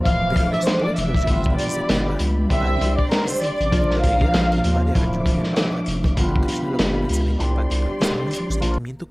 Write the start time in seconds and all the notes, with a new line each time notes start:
Already playing: C4
0.04 D1 E3 F3 A3 D4 D5 F5 D6, kick, closed hi-hat, sleigh bells
0.36 kick, closed hi-hat, sleigh bells
0.53 E5, closed hi-hat
0.66 C5, snare, closed hi-hat, sleigh bells
0.84 D5
0.96 F1 E5, closed hi-hat, sleigh bells
1.14 kick, closed hi-hat
1.27 G1 G3 B3 D4 F4 G4 B5, kick, closed hi-hat, sleigh bells
1.46 kick
1.58 D5, closed hi-hat, sleigh bells
1.89 G1, snare, closed hi-hat, sleigh bells
2.19 C#2, closed hi-hat, sleigh bells
2.49 C2 G3 C4 D4 G4 D5 E5 C6, kick, closed hi-hat, sleigh bells
2.81 C2, closed hi-hat, sleigh bells
2.97 D5, kick
3.11 A#4, snare, closed hi-hat, sleigh bells
3.29 C5
3.41 D5, closed hi-hat, sleigh bells
3.60 A1, closed hi-hat
3.70 A#1 F3 A#3 D4 F4 A#5, kick, closed hi-hat, sleigh bells
3.91 snare
4.02 F5, kick, closed hi-hat, sleigh bells
4.21 kick
4.34 A#1, snare, closed hi-hat, sleigh bells
4.53 closed hi-hat
4.64 D#2 F3 A#3 D4 F4, closed hi-hat, sleigh bells
4.94 D1 F3 A3 D4 E4 E5 D6, kick, closed hi-hat, sleigh bells
5.26 kick, closed hi-hat, sleigh bells
5.44 snare
5.56 snare, closed hi-hat, sleigh bells
5.86 F1, closed hi-hat, sleigh bells
6.04 kick, closed hi-hat
6.17 G1 G3 B3 D4 F4 G4 F5 B5, kick, closed hi-hat, sleigh bells
6.36 kick
6.48 closed hi-hat, sleigh bells
6.79 G1, snare, closed hi-hat, sleigh bells
7.09 C#2, open hi-hat, sleigh bells
7.39 C2 G3 C4 D4 G4 D5 C6, closed hi-hat, sleigh bells
7.71 C2, closed hi-hat, sleigh bells
8.01 snare, closed hi-hat, sleigh bells
8.31 closed hi-hat, sleigh bells
8.50 A1
8.60 A#1 F3 A#3 D4 F4 A#5, closed hi-hat, sleigh bells